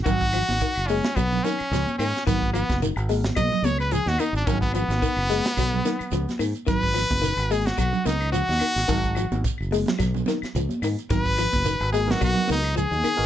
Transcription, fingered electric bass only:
X:1
M:4/4
L:1/16
Q:"Swing 16ths" 1/4=109
K:G#dor
V:1 name="Fingered electric bass" clef=bass
G,,,3 G,,, z F,,,2 z B,,,2 z2 C,, z G,, z | G,,,3 F,,,2 G,,,3 B,,, z C,,3 D,, z G,,, | G,,,3 G,,, z F,,,2 z B,,,2 z2 C,, z G,, z | G,,,3 F,,,2 G,,,3 B,,, z C,,3 D,, z G,,, |
G,,,3 G,,, z F,,,2 z B,,,2 z2 C,, z G,, z | G,,,3 F,,,2 G,,,3 B,,, z C,,3 D,, z G,,, |]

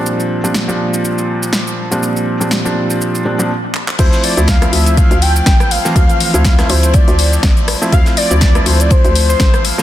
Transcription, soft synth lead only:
X:1
M:4/4
L:1/16
Q:"Swing 16ths" 1/4=122
K:Dm
V:1 name="Soft synth lead"
z16 | z16 | c2 d2 f2 e2 f2 g2 g2 f2- | f6 c2 d6 z2 |
f2 d4 c d c3 c3 f2 |]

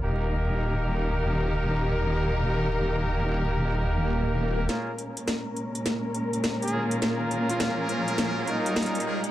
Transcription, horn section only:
X:1
M:4/4
L:1/8
Q:"Swing 16ths" 1/4=103
K:Bbdor
V:1 name="Horn section"
[B,EGB]8- | [B,EGB]8 | [B,DFAB] z6 [B,DFAB] | [B,DFAB]6- [B,DFAB] [B,DFAB] |]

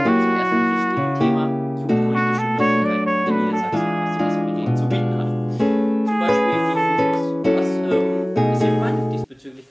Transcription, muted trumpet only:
X:1
M:4/4
L:1/8
Q:1/4=130
K:F#m
V:1 name="Muted trumpet"
F6 z2 | z F A c d c B A | G3 z4 z | z2 G3 A2 z |
z8 |]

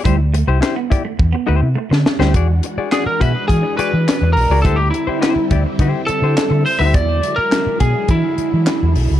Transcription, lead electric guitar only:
X:1
M:4/4
L:1/16
Q:1/4=104
K:Emix
V:1 name="Lead electric guitar"
z16 | z4 G ^A B2 G2 B4 A2 | A =G E4 z4 A4 =c e | d3 ^A3 G2 E6 z2 |]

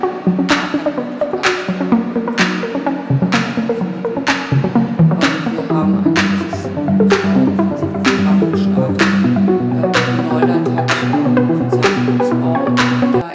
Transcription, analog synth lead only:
X:1
M:4/4
L:1/16
Q:1/4=127
K:F#phr
V:1 name="Analog synth lead"
z16 | z16 | z16 | E G, G, E G, G, z G, G, D G, G, z G, =C G, |
G, D G, G, G G, G, E G, G, =C G, G, G, B, G, | F B, B, F B, B, z B, B, E B, B, z B, D B, | B, E B, B, G B, B, B B, B, c B, B, B, c B, |]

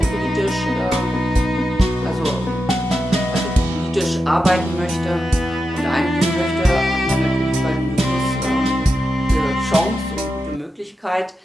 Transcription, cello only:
X:1
M:4/4
L:1/8
Q:1/4=68
K:Bphr
V:1 name="Cello"
^D D D3 z3 | [K:Em] z3 B,2 D E G | E E C C C3 z |]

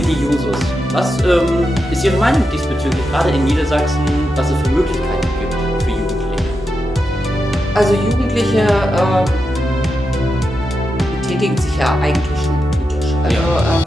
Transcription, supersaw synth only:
X:1
M:4/4
L:1/16
Q:1/4=104
K:Clyd
V:1 name="Supersaw synth"
B4 d4 e3 f3 e2 | d4 B4 A2 F4 A2 | B2 c4 B6 z2 A2 | B2 d8 G4 A2 |
B2 c4 B2 A4 G4 | F12 z4 |]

